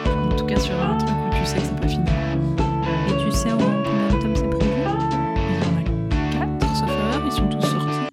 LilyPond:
<<
  \new Staff \with { instrumentName = "Clean electric guitar" } { \time 4/4 \key d \major \tempo 4 = 119 b'4. a'4. r4 | r4 a'8 b'8 cis''4 cis''4 | b'4. a'4. r4 | r4 a'8 cis''8 d''4 d''4 | }
  \new Staff \with { instrumentName = "Steel-string acoustic guitar" } { \time 4/4 \key d \major <d a d' fis'>4 <d a d' fis'>4 <d a d' fis'>4 <d a d' fis'>8 <a d' fis'>8 | <cis e a cis' e'>4 <e a cis' e'>8 <a cis' e'>8 <cis e a cis' e'>4 <e a cis' e'>8 <a cis' e'>8 | <cis e a cis' e'>4 <e a cis' e'>8 <a cis' e'>8 <cis e a cis' e'>4 <e a cis' e'>8 <a cis' e'>8 | <d a d' fis'>4 <d a d' fis'>8 <a d' fis'>8 <d a d' fis'>4 <d a d' fis'>8 <a d' fis'>8 | }
  \new Staff \with { instrumentName = "Overdriven electric guitar" } { \clef bass \time 4/4 \key d \major <d a>8 <d a>8 <d a d'>8 <d a>8 <d a>8 <d a d'>8 <d a>8 <d a>8 | <cis e a>8 <cis e>8 <cis e>8 <cis e a>8 <cis e>8 <cis e>8 <cis e>8 <cis e a>8 | <cis e>8 <cis e>8 <cis e a>8 <cis e>8 <cis e>8 <cis e a>8 <cis e>8 <cis e>8 | <d a d'>8 <d a>8 <d a>8 <d a d'>8 <d a>8 <d a>8 <d a>8 <d a d'>8 | }
  \new Staff \with { instrumentName = "Picked electric bass" } { \clef bass \time 4/4 \key d \major d,8 d,8 d,4. cis,4 d,8 | cis,4 cis,4. cis4. | cis,8 cis,8 cis,4. fis,,4 a,,8 | d,4 d,4. d4. | }
  \new DrumStaff \with { instrumentName = "Drums" } \drummode { \time 4/4 <hh bd>8 bd8 <hh bd sn>4 hh8 bd8 <hh sn>8 bd8 | <hh bd>4 <hh bd sn>4 hh8 bd16 sn16 <hh sn>4 | <hh bd>8 bd8 <hh bd sn>8 sn16 sn16 hh8 bd8 <hh sn>8 bd8 | <hh bd>4 <hh bd sn>4 hh8 bd8 <hh sn>4 | }
>>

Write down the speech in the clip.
enfin, en tout cas sur un truc où tu sais que c'est pas fini quoi. Et tu sais en combien de tomes c'est prévu? Il y en a quatre, sauf erreur, ils sont tous sortis.